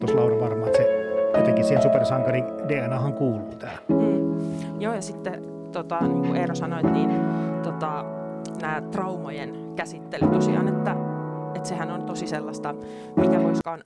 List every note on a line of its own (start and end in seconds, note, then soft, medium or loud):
0.00 1.34 F#3 medium
0.00 1.34 A3 medium
0.00 1.35 E4 medium
0.08 0.63 A4 medium
0.67 0.75 C5 medium
0.74 1.37 C#5 loud
1.34 1.74 F#3 soft
1.34 1.74 A3 soft
1.34 1.74 E4 medium
1.34 1.78 D#5 loud
1.76 5.95 E5 medium
3.89 4.48 E3 medium
3.89 4.48 G#3 medium
3.89 4.48 C#4 medium
6.00 6.59 C#3 medium
6.00 6.59 F3 soft
6.00 6.60 B3 medium
6.83 10.18 E3 medium
6.83 10.18 F#3 medium
6.83 10.19 A3 medium
6.83 10.20 C#4 medium
6.88 10.20 F#4 medium
10.21 13.14 D#3 medium
10.21 13.14 F#3 medium
10.21 13.15 A3 medium
10.21 13.15 B3 medium
10.26 10.32 F4 medium
10.32 13.19 F#4 medium
13.17 13.61 E3 medium
13.17 13.61 F#3 medium
13.17 13.61 A3 medium
13.17 13.61 C#4 medium
13.21 13.61 F#4 medium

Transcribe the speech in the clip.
tuossa Laura varmaan, että se jotenkin siihen supersankari DNAhan kuuluu tämä. Mm. Joo ja sitten tota, niin kuin Eero sanoit, niin tota, nämä traumojen käsittely tosiaan, että että sehän on tosi sellaista, mikä voiskaan